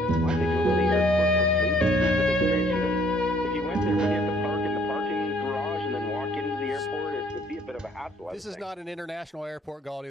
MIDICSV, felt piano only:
0, 0, Header, 1, 2, 480
1, 0, Start_track
1, 0, Key_signature, 5, "minor"
1, 0, Tempo, 575264
1, 68, Time_signature, 3, 2, 24, 8
1, 1511, Tempo, 624350
1, 2471, Tempo, 695249
1, 2951, Tempo, 665927
1, 7013, End_track
2, 0, Start_track
2, 0, Title_t, "Felt piano"
2, 0, Program_c, 0, 0
2, 0, Control_c, 0, 64, 127
2, 0, Note_on_c, 0, 39, 38
2, 0, Note_on_c, 0, 46, 31
2, 0, Note_on_c, 0, 63, 29
2, 0, Note_on_c, 0, 68, 33
2, 73, Note_on_c, 0, 40, 38
2, 82, Control_c, 0, 64, 0
2, 84, Note_off_c, 0, 46, 0
2, 85, Note_off_c, 0, 63, 0
2, 86, Note_off_c, 0, 68, 0
2, 88, Note_off_c, 0, 39, 0
2, 217, Control_c, 0, 64, 127
2, 525, Note_off_c, 0, 40, 0
2, 539, Note_on_c, 0, 54, 31
2, 541, Note_on_c, 0, 66, 34
2, 551, Note_on_c, 0, 71, 36
2, 1479, Note_off_c, 0, 54, 0
2, 1480, Note_off_c, 0, 66, 0
2, 1485, Note_off_c, 0, 71, 0
2, 1509, Note_on_c, 0, 35, 36
2, 1525, Control_c, 0, 64, 0
2, 1645, Control_c, 0, 64, 127
2, 1964, Note_off_c, 0, 35, 0
2, 1969, Note_on_c, 0, 54, 28
2, 1971, Note_on_c, 0, 71, 33
2, 1972, Note_on_c, 0, 63, 29
2, 2919, Note_off_c, 0, 54, 0
2, 2920, Note_off_c, 0, 63, 0
2, 2920, Note_off_c, 0, 71, 0
2, 2946, Note_on_c, 0, 44, 23
2, 2968, Control_c, 0, 64, 0
2, 2995, Note_on_c, 0, 56, 27
2, 3048, Note_on_c, 0, 63, 25
2, 3101, Note_on_c, 0, 71, 24
2, 3102, Control_c, 0, 64, 127
2, 3149, Note_on_c, 0, 75, 27
2, 5476, Note_off_c, 0, 44, 0
2, 5525, Note_off_c, 0, 56, 0
2, 5577, Note_off_c, 0, 63, 0
2, 5631, Note_off_c, 0, 71, 0
2, 5679, Note_off_c, 0, 75, 0
2, 5837, Control_c, 0, 64, 0
2, 7013, End_track
0, 0, End_of_file